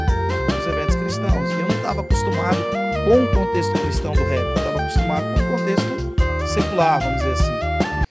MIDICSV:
0, 0, Header, 1, 6, 480
1, 0, Start_track
1, 0, Tempo, 406504
1, 98, Time_signature, 5, 2, 24, 8
1, 9502, End_track
2, 0, Start_track
2, 0, Title_t, "Soprano saxophone"
2, 0, Program_c, 0, 64
2, 0, Note_on_c, 0, 79, 76
2, 106, Note_on_c, 0, 70, 81
2, 124, Note_off_c, 0, 79, 0
2, 352, Note_on_c, 0, 72, 79
2, 370, Note_off_c, 0, 70, 0
2, 596, Note_on_c, 0, 74, 88
2, 614, Note_off_c, 0, 72, 0
2, 827, Note_off_c, 0, 74, 0
2, 850, Note_on_c, 0, 74, 94
2, 1077, Note_on_c, 0, 72, 80
2, 1094, Note_off_c, 0, 74, 0
2, 1326, Note_on_c, 0, 74, 84
2, 1344, Note_off_c, 0, 72, 0
2, 1551, Note_off_c, 0, 74, 0
2, 1571, Note_on_c, 0, 72, 81
2, 2226, Note_off_c, 0, 72, 0
2, 2523, Note_on_c, 0, 70, 83
2, 2765, Note_on_c, 0, 72, 76
2, 2783, Note_off_c, 0, 70, 0
2, 2994, Note_on_c, 0, 74, 86
2, 3012, Note_off_c, 0, 72, 0
2, 3247, Note_on_c, 0, 77, 94
2, 3264, Note_off_c, 0, 74, 0
2, 3492, Note_on_c, 0, 75, 83
2, 3510, Note_off_c, 0, 77, 0
2, 3717, Note_on_c, 0, 74, 83
2, 3734, Note_off_c, 0, 75, 0
2, 3958, Note_on_c, 0, 70, 79
2, 3976, Note_off_c, 0, 74, 0
2, 4667, Note_off_c, 0, 70, 0
2, 4924, Note_on_c, 0, 72, 78
2, 5134, Note_off_c, 0, 72, 0
2, 5149, Note_on_c, 0, 74, 79
2, 5388, Note_on_c, 0, 75, 88
2, 5406, Note_off_c, 0, 74, 0
2, 5622, Note_off_c, 0, 75, 0
2, 5649, Note_on_c, 0, 79, 91
2, 5882, Note_on_c, 0, 77, 86
2, 5900, Note_off_c, 0, 79, 0
2, 6130, Note_on_c, 0, 75, 80
2, 6148, Note_off_c, 0, 77, 0
2, 6371, Note_on_c, 0, 72, 84
2, 6389, Note_off_c, 0, 75, 0
2, 7074, Note_off_c, 0, 72, 0
2, 7320, Note_on_c, 0, 72, 82
2, 7568, Note_on_c, 0, 74, 82
2, 7586, Note_off_c, 0, 72, 0
2, 7818, Note_on_c, 0, 75, 83
2, 7836, Note_off_c, 0, 74, 0
2, 8035, Note_on_c, 0, 79, 92
2, 8053, Note_off_c, 0, 75, 0
2, 8267, Note_off_c, 0, 79, 0
2, 8273, Note_on_c, 0, 77, 86
2, 8509, Note_on_c, 0, 74, 89
2, 8527, Note_off_c, 0, 77, 0
2, 8768, Note_on_c, 0, 75, 83
2, 8786, Note_off_c, 0, 74, 0
2, 8996, Note_on_c, 0, 77, 94
2, 9014, Note_off_c, 0, 75, 0
2, 9256, Note_on_c, 0, 81, 98
2, 9274, Note_off_c, 0, 77, 0
2, 9502, Note_off_c, 0, 81, 0
2, 9502, End_track
3, 0, Start_track
3, 0, Title_t, "Vibraphone"
3, 0, Program_c, 1, 11
3, 106, Note_on_c, 1, 67, 94
3, 2015, Note_on_c, 1, 69, 76
3, 2078, Note_off_c, 1, 67, 0
3, 2250, Note_on_c, 1, 72, 89
3, 2263, Note_off_c, 1, 69, 0
3, 2492, Note_on_c, 1, 70, 92
3, 2500, Note_off_c, 1, 72, 0
3, 4411, Note_on_c, 1, 67, 82
3, 4471, Note_off_c, 1, 70, 0
3, 4880, Note_on_c, 1, 69, 90
3, 4908, Note_off_c, 1, 67, 0
3, 6823, Note_on_c, 1, 65, 76
3, 6866, Note_off_c, 1, 69, 0
3, 7266, Note_off_c, 1, 65, 0
3, 7297, Note_on_c, 1, 63, 87
3, 9225, Note_on_c, 1, 62, 74
3, 9276, Note_off_c, 1, 63, 0
3, 9502, Note_off_c, 1, 62, 0
3, 9502, End_track
4, 0, Start_track
4, 0, Title_t, "Tonewheel organ"
4, 0, Program_c, 2, 16
4, 100, Note_on_c, 2, 57, 55
4, 106, Note_on_c, 2, 65, 53
4, 111, Note_on_c, 2, 67, 60
4, 2450, Note_off_c, 2, 57, 0
4, 2453, Note_off_c, 2, 65, 0
4, 2456, Note_off_c, 2, 67, 0
4, 2483, Note_on_c, 2, 58, 59
4, 2491, Note_on_c, 2, 65, 53
4, 2500, Note_on_c, 2, 70, 61
4, 4842, Note_off_c, 2, 58, 0
4, 4846, Note_off_c, 2, 65, 0
4, 4850, Note_off_c, 2, 70, 0
4, 4882, Note_on_c, 2, 57, 53
4, 4890, Note_on_c, 2, 65, 54
4, 4895, Note_on_c, 2, 67, 65
4, 7242, Note_off_c, 2, 57, 0
4, 7247, Note_off_c, 2, 65, 0
4, 7249, Note_off_c, 2, 67, 0
4, 7300, Note_on_c, 2, 74, 56
4, 7314, Note_on_c, 2, 67, 65
4, 7315, Note_on_c, 2, 65, 54
4, 9502, Note_off_c, 2, 65, 0
4, 9502, Note_off_c, 2, 67, 0
4, 9502, Note_off_c, 2, 74, 0
4, 9502, End_track
5, 0, Start_track
5, 0, Title_t, "Picked electric bass"
5, 0, Program_c, 3, 34
5, 92, Note_on_c, 3, 41, 83
5, 408, Note_off_c, 3, 41, 0
5, 454, Note_on_c, 3, 36, 74
5, 664, Note_off_c, 3, 36, 0
5, 805, Note_on_c, 3, 38, 71
5, 915, Note_off_c, 3, 38, 0
5, 1047, Note_on_c, 3, 53, 84
5, 1283, Note_on_c, 3, 45, 73
5, 1300, Note_off_c, 3, 53, 0
5, 1498, Note_off_c, 3, 45, 0
5, 1527, Note_on_c, 3, 53, 93
5, 1949, Note_off_c, 3, 53, 0
5, 2007, Note_on_c, 3, 45, 78
5, 2116, Note_off_c, 3, 45, 0
5, 2249, Note_on_c, 3, 38, 74
5, 2357, Note_off_c, 3, 38, 0
5, 2490, Note_on_c, 3, 43, 93
5, 2807, Note_off_c, 3, 43, 0
5, 2853, Note_on_c, 3, 43, 71
5, 3063, Note_off_c, 3, 43, 0
5, 3218, Note_on_c, 3, 55, 80
5, 3426, Note_off_c, 3, 55, 0
5, 3443, Note_on_c, 3, 38, 82
5, 3690, Note_on_c, 3, 43, 92
5, 3707, Note_off_c, 3, 38, 0
5, 3901, Note_off_c, 3, 43, 0
5, 3934, Note_on_c, 3, 55, 82
5, 4039, Note_off_c, 3, 55, 0
5, 4169, Note_on_c, 3, 43, 80
5, 4381, Note_off_c, 3, 43, 0
5, 4530, Note_on_c, 3, 41, 85
5, 4637, Note_off_c, 3, 41, 0
5, 4766, Note_on_c, 3, 43, 78
5, 4875, Note_off_c, 3, 43, 0
5, 4900, Note_on_c, 3, 41, 84
5, 5212, Note_off_c, 3, 41, 0
5, 5257, Note_on_c, 3, 36, 71
5, 5466, Note_off_c, 3, 36, 0
5, 5613, Note_on_c, 3, 38, 70
5, 5719, Note_off_c, 3, 38, 0
5, 5857, Note_on_c, 3, 53, 85
5, 6098, Note_on_c, 3, 45, 81
5, 6115, Note_off_c, 3, 53, 0
5, 6306, Note_off_c, 3, 45, 0
5, 6335, Note_on_c, 3, 53, 105
5, 6754, Note_off_c, 3, 53, 0
5, 6818, Note_on_c, 3, 45, 73
5, 6922, Note_off_c, 3, 45, 0
5, 7063, Note_on_c, 3, 36, 75
5, 7165, Note_off_c, 3, 36, 0
5, 7301, Note_on_c, 3, 39, 98
5, 7613, Note_off_c, 3, 39, 0
5, 7673, Note_on_c, 3, 39, 71
5, 7875, Note_off_c, 3, 39, 0
5, 8033, Note_on_c, 3, 51, 70
5, 8235, Note_off_c, 3, 51, 0
5, 8267, Note_on_c, 3, 34, 78
5, 8508, Note_off_c, 3, 34, 0
5, 8508, Note_on_c, 3, 39, 95
5, 8713, Note_off_c, 3, 39, 0
5, 8739, Note_on_c, 3, 51, 97
5, 8843, Note_off_c, 3, 51, 0
5, 8997, Note_on_c, 3, 39, 74
5, 9198, Note_off_c, 3, 39, 0
5, 9347, Note_on_c, 3, 38, 98
5, 9448, Note_off_c, 3, 38, 0
5, 9502, End_track
6, 0, Start_track
6, 0, Title_t, "Drums"
6, 90, Note_on_c, 9, 36, 97
6, 91, Note_on_c, 9, 42, 73
6, 97, Note_on_c, 9, 82, 54
6, 208, Note_off_c, 9, 36, 0
6, 209, Note_off_c, 9, 42, 0
6, 215, Note_off_c, 9, 82, 0
6, 338, Note_on_c, 9, 38, 30
6, 338, Note_on_c, 9, 42, 47
6, 456, Note_off_c, 9, 38, 0
6, 456, Note_off_c, 9, 42, 0
6, 571, Note_on_c, 9, 38, 95
6, 571, Note_on_c, 9, 42, 70
6, 593, Note_on_c, 9, 82, 18
6, 689, Note_off_c, 9, 38, 0
6, 689, Note_off_c, 9, 42, 0
6, 711, Note_off_c, 9, 82, 0
6, 815, Note_on_c, 9, 42, 53
6, 933, Note_off_c, 9, 42, 0
6, 1046, Note_on_c, 9, 36, 87
6, 1050, Note_on_c, 9, 42, 72
6, 1164, Note_off_c, 9, 36, 0
6, 1168, Note_off_c, 9, 42, 0
6, 1279, Note_on_c, 9, 42, 58
6, 1302, Note_on_c, 9, 82, 45
6, 1397, Note_off_c, 9, 42, 0
6, 1421, Note_off_c, 9, 82, 0
6, 1521, Note_on_c, 9, 42, 74
6, 1524, Note_on_c, 9, 36, 101
6, 1639, Note_off_c, 9, 42, 0
6, 1642, Note_off_c, 9, 36, 0
6, 1766, Note_on_c, 9, 38, 31
6, 1766, Note_on_c, 9, 42, 60
6, 1884, Note_off_c, 9, 38, 0
6, 1884, Note_off_c, 9, 42, 0
6, 2001, Note_on_c, 9, 38, 100
6, 2001, Note_on_c, 9, 42, 84
6, 2119, Note_off_c, 9, 38, 0
6, 2119, Note_off_c, 9, 42, 0
6, 2248, Note_on_c, 9, 42, 53
6, 2366, Note_off_c, 9, 42, 0
6, 2485, Note_on_c, 9, 42, 77
6, 2486, Note_on_c, 9, 36, 99
6, 2489, Note_on_c, 9, 82, 55
6, 2604, Note_off_c, 9, 36, 0
6, 2604, Note_off_c, 9, 42, 0
6, 2607, Note_off_c, 9, 82, 0
6, 2734, Note_on_c, 9, 38, 30
6, 2734, Note_on_c, 9, 42, 55
6, 2852, Note_off_c, 9, 38, 0
6, 2852, Note_off_c, 9, 42, 0
6, 2969, Note_on_c, 9, 38, 106
6, 2969, Note_on_c, 9, 42, 73
6, 3088, Note_off_c, 9, 38, 0
6, 3088, Note_off_c, 9, 42, 0
6, 3208, Note_on_c, 9, 42, 55
6, 3214, Note_on_c, 9, 82, 18
6, 3326, Note_off_c, 9, 42, 0
6, 3332, Note_off_c, 9, 82, 0
6, 3453, Note_on_c, 9, 42, 70
6, 3571, Note_off_c, 9, 42, 0
6, 3697, Note_on_c, 9, 42, 58
6, 3705, Note_on_c, 9, 82, 43
6, 3815, Note_off_c, 9, 42, 0
6, 3823, Note_off_c, 9, 82, 0
6, 3933, Note_on_c, 9, 36, 97
6, 3937, Note_on_c, 9, 42, 64
6, 4052, Note_off_c, 9, 36, 0
6, 4055, Note_off_c, 9, 42, 0
6, 4187, Note_on_c, 9, 42, 57
6, 4305, Note_off_c, 9, 42, 0
6, 4425, Note_on_c, 9, 38, 101
6, 4425, Note_on_c, 9, 42, 79
6, 4543, Note_off_c, 9, 38, 0
6, 4543, Note_off_c, 9, 42, 0
6, 4657, Note_on_c, 9, 36, 55
6, 4665, Note_on_c, 9, 38, 30
6, 4665, Note_on_c, 9, 42, 54
6, 4776, Note_off_c, 9, 36, 0
6, 4783, Note_off_c, 9, 38, 0
6, 4783, Note_off_c, 9, 42, 0
6, 4898, Note_on_c, 9, 36, 98
6, 4900, Note_on_c, 9, 82, 66
6, 4906, Note_on_c, 9, 42, 72
6, 5016, Note_off_c, 9, 36, 0
6, 5018, Note_off_c, 9, 82, 0
6, 5024, Note_off_c, 9, 42, 0
6, 5153, Note_on_c, 9, 42, 53
6, 5271, Note_off_c, 9, 42, 0
6, 5386, Note_on_c, 9, 38, 106
6, 5386, Note_on_c, 9, 42, 76
6, 5504, Note_off_c, 9, 38, 0
6, 5504, Note_off_c, 9, 42, 0
6, 5623, Note_on_c, 9, 82, 18
6, 5630, Note_on_c, 9, 42, 52
6, 5741, Note_off_c, 9, 82, 0
6, 5748, Note_off_c, 9, 42, 0
6, 5853, Note_on_c, 9, 36, 99
6, 5856, Note_on_c, 9, 38, 30
6, 5856, Note_on_c, 9, 42, 69
6, 5971, Note_off_c, 9, 36, 0
6, 5974, Note_off_c, 9, 38, 0
6, 5974, Note_off_c, 9, 42, 0
6, 6094, Note_on_c, 9, 42, 61
6, 6094, Note_on_c, 9, 82, 46
6, 6212, Note_off_c, 9, 42, 0
6, 6212, Note_off_c, 9, 82, 0
6, 6332, Note_on_c, 9, 36, 92
6, 6333, Note_on_c, 9, 42, 84
6, 6450, Note_off_c, 9, 36, 0
6, 6451, Note_off_c, 9, 42, 0
6, 6582, Note_on_c, 9, 42, 62
6, 6701, Note_off_c, 9, 42, 0
6, 6822, Note_on_c, 9, 38, 111
6, 6822, Note_on_c, 9, 42, 83
6, 6940, Note_off_c, 9, 38, 0
6, 6940, Note_off_c, 9, 42, 0
6, 7063, Note_on_c, 9, 42, 62
6, 7181, Note_off_c, 9, 42, 0
6, 7297, Note_on_c, 9, 36, 110
6, 7303, Note_on_c, 9, 82, 52
6, 7304, Note_on_c, 9, 42, 82
6, 7416, Note_off_c, 9, 36, 0
6, 7422, Note_off_c, 9, 42, 0
6, 7422, Note_off_c, 9, 82, 0
6, 7548, Note_on_c, 9, 42, 56
6, 7666, Note_off_c, 9, 42, 0
6, 7786, Note_on_c, 9, 38, 102
6, 7786, Note_on_c, 9, 42, 73
6, 7904, Note_off_c, 9, 38, 0
6, 7904, Note_off_c, 9, 42, 0
6, 8025, Note_on_c, 9, 82, 15
6, 8026, Note_on_c, 9, 38, 29
6, 8026, Note_on_c, 9, 42, 55
6, 8143, Note_off_c, 9, 82, 0
6, 8144, Note_off_c, 9, 38, 0
6, 8144, Note_off_c, 9, 42, 0
6, 8266, Note_on_c, 9, 38, 30
6, 8266, Note_on_c, 9, 42, 70
6, 8384, Note_off_c, 9, 38, 0
6, 8384, Note_off_c, 9, 42, 0
6, 8495, Note_on_c, 9, 82, 46
6, 8501, Note_on_c, 9, 42, 57
6, 8613, Note_off_c, 9, 82, 0
6, 8619, Note_off_c, 9, 42, 0
6, 8739, Note_on_c, 9, 36, 95
6, 8745, Note_on_c, 9, 42, 74
6, 8857, Note_off_c, 9, 36, 0
6, 8863, Note_off_c, 9, 42, 0
6, 8982, Note_on_c, 9, 42, 62
6, 9100, Note_off_c, 9, 42, 0
6, 9214, Note_on_c, 9, 38, 111
6, 9214, Note_on_c, 9, 42, 87
6, 9332, Note_off_c, 9, 38, 0
6, 9332, Note_off_c, 9, 42, 0
6, 9457, Note_on_c, 9, 36, 64
6, 9460, Note_on_c, 9, 38, 29
6, 9460, Note_on_c, 9, 42, 52
6, 9502, Note_off_c, 9, 36, 0
6, 9502, Note_off_c, 9, 38, 0
6, 9502, Note_off_c, 9, 42, 0
6, 9502, End_track
0, 0, End_of_file